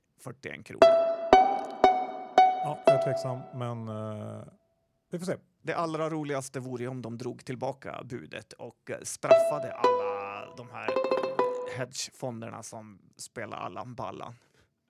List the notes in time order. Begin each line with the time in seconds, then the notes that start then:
Already playing: B4
0.82 E5
1.33 F#5
1.45 G5
1.84 F#5
2.38 F#5
2.87 E5
5.40 D#5
5.73 D5
6.06 C#5
6.39 C5
9.31 E5
9.84 B4
10.88 C5
10.96 C5
11.04 C5
11.11 C5
11.17 C5
11.23 C5
11.39 B4